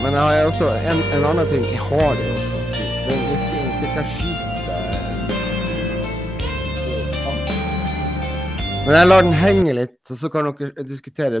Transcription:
Already playing: fingered electric bass G1, clean electric guitar G2 D4, string section F3 G3 D4 A#4, felt piano C5, electric slide guitar F5
0.16 clean electric guitar F3, closed hi-hat
0.53 clean electric guitar A#3, closed hi-hat
0.90 clean electric guitar F3, electric slide guitar A#4, felt piano D5, cross-stick, closed hi-hat
1.27 clean electric guitar D4, closed hi-hat
1.63 clean electric guitar A#4, felt piano C5, closed hi-hat
1.99 fingered electric bass A#1, clean electric guitar A#2, string section A#3 D5 A5, electric slide guitar C5, felt piano D5, kick, closed hi-hat
2.37 clean electric guitar F3, closed hi-hat
2.73 clean electric guitar A#3, electric slide guitar D5, closed hi-hat
3.10 clean electric guitar F3, felt piano A#4, electric slide guitar G5, snare, closed hi-hat
3.47 clean electric guitar D4, closed hi-hat
3.83 clean electric guitar A4, felt piano C5, closed hi-hat
4.19 fingered electric bass A1, clean electric guitar A2, string section A3 G4 C5, electric slide guitar F5, kick, closed hi-hat
4.56 clean electric guitar F3, closed hi-hat
4.92 clean electric guitar C4, kick, closed hi-hat
5.29 clean electric guitar F3, electric slide guitar C5, felt piano D5, snare, closed hi-hat
5.66 clean electric guitar E4, closed hi-hat
6.03 clean electric guitar A4, felt piano C5, closed hi-hat
6.40 fingered electric bass D2, clean electric guitar D3, string section D3 D4 F4 C5, felt piano C5, electric slide guitar C5, kick, closed hi-hat
6.76 clean electric guitar F3, closed hi-hat
7.13 clean electric guitar C4, electric slide guitar D5, closed hi-hat
7.47 clean electric guitar F3, felt piano A4, electric slide guitar G5, snare, closed hi-hat
7.86 clean electric guitar D4, closed hi-hat
8.22 clean electric guitar A4, felt piano C5, closed hi-hat
8.59 fingered electric bass G1, clean electric guitar G2, string section G3 A#4, electric slide guitar F5, kick, closed hi-hat
8.95 clean electric guitar F3, closed hi-hat
9.31 clean electric guitar A#3, closed hi-hat

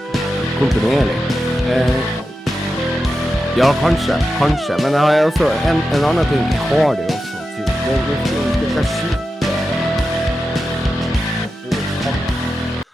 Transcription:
Already playing: transistor combo organ G3 E4 G4, analog synth lead B4
0.14 picked electric bass G1, overdriven electric guitar G2 D3 G3, snare, open hi-hat
0.42 picked electric bass E1, overdriven electric guitar E2 B2 E3
0.71 picked electric bass E1, overdriven electric guitar E2 B2 E3, analog synth lead C5, kick, open hi-hat
1.01 kick
1.30 snare, open hi-hat
1.35 analog synth lead B4
1.59 kick
1.88 picked electric bass A1, overdriven electric guitar A2 E3 A3, kick, open hi-hat
2.46 picked electric bass G1, overdriven electric guitar G2 D3 G3, snare, open hi-hat
2.76 picked electric bass E1, overdriven electric guitar E2 B2 E3, analog synth lead C5
3.05 picked electric bass E1, overdriven electric guitar E2 B2 E3, analog synth lead D5, kick, open hi-hat
3.34 kick
3.63 analog synth lead E5, snare, open hi-hat
3.92 kick
4.07 snare
4.20 picked electric bass A1, overdriven electric guitar A2 E3 A3, analog synth lead F#5, kick, open hi-hat
4.49 analog synth lead D5, kick
4.78 snare, open hi-hat
5.10 analog synth lead A5
5.36 picked electric bass E1, overdriven electric guitar E2 B2 E3, analog synth lead G5, kick, open hi-hat
5.65 kick
5.94 analog synth lead F#5, snare, open hi-hat
6.23 kick
6.51 picked electric bass A1, overdriven electric guitar A2 E3 A3, analog synth lead E5, kick, open hi-hat
7.09 analog synth lead F#5, snare, open hi-hat
7.24 snare
7.40 analog synth lead E5
7.66 picked electric bass E1, overdriven electric guitar E2 B2 E3, analog synth lead E5, kick, open hi-hat
7.96 kick
8.25 analog synth lead D5, snare, open hi-hat
8.54 kick
8.68 analog synth lead C5, snare
8.83 picked electric bass A1, overdriven electric guitar A2 E3 A3, analog synth lead E5, kick, open hi-hat
9.12 kick
9.41 picked electric bass G1, overdriven electric guitar G2 D3 G3, analog synth lead D5, snare, open hi-hat
9.57 snare
9.71 picked electric bass E1, overdriven electric guitar E2 B2 E3, analog synth lead E5
9.98 picked electric bass E1, overdriven electric guitar E2 B2 E3, kick, open hi-hat
10.27 kick
10.55 snare, open hi-hat
10.85 kick
11.01 snare
11.13 picked electric bass A1, overdriven electric guitar A2 E3 A3, kick, open hi-hat
11.72 picked electric bass G1, overdriven electric guitar G2 D3 G3, snare, open hi-hat
11.86 snare
12.01 picked electric bass E1, overdriven electric guitar E2 B2 E3, snare
12.14 floor tom
12.28 picked electric bass E1, overdriven electric guitar E2 B2 E3, transistor combo organ B3 E4 G4, kick, open hi-hat

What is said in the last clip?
kontinuerlig. Eh, ja, kanskje. Kanskje. Men jeg har også en, en annen ting. Jeg har det jo også. å si. Nå skal, jeg skal ikke jeg skyte eh, på han.